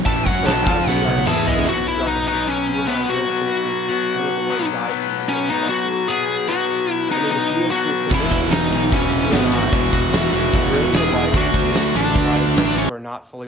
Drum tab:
CC |----------------|----------------|----------------|----------------|
RD |----------------|----------------|----------------|----------------|
HH |o-o-o-o---------|----------------|----------------|----------------|
SD |----o---o-------|----------------|----------------|----------------|
T1 |----------oo----|----------------|----------------|----------------|
T2 |------------o---|----------------|----------------|----------------|
FT |--------------oo|----------------|----------------|----------------|
BD |o-o---o---------|----------------|----------------|----------------|

CC |----------------|x---------------|----------------|----------------|
RD |----------------|--x-x-x-x-x-x-x-|x-x-x-x-x-x-x-x-|x-x-x-x-x-x-x-x-|
HH |----------------|----------------|----------------|----------------|
SD |----------------|----o-------o---|----o----o--o---|----o-------o---|
T1 |----------------|----------------|----------------|----------------|
T2 |----------------|----------------|----------------|----------------|
FT |----------------|----------------|----------------|----------------|
BD |----------------|o-o-----o-------|o-o-----o-------|o-o-----o-------|